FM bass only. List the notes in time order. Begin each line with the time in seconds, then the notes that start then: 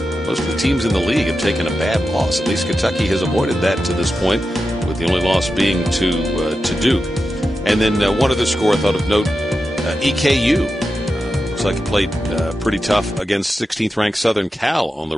Already playing: D#2
0.39 D#2
0.64 D#2
0.90 D#2
1.17 D2
1.42 D#2
1.68 D#2
1.95 F2
2.47 F2
2.73 F2
2.99 F2
3.25 D#2
3.51 F2
3.77 F2
4.03 A#1
4.56 A#1
4.82 A#1
5.08 A#1
5.34 A1
5.60 A#1
5.86 F1
6.64 F1
6.91 F1
7.16 F1
7.43 F1
7.69 F1
7.95 F1
8.21 D#2
8.74 D#2
9.00 D#2
9.25 D#2
9.52 D2
9.78 D#2
10.04 D#2
10.30 A#1
10.82 A#1
11.08 A#1
11.34 A#1
11.60 A1
11.86 A#1
12.13 A#1
12.38 A#1
12.91 A#1
13.17 A#1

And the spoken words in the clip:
most of the teams in the league have taken a bad loss. At least Kentucky has avoided that to this point, with the only loss being to uh, to Duke. And then uh, one other score I thought of note: uh, EKU uh, looks like it played uh, pretty tough against 16th ranked Southern Cal on the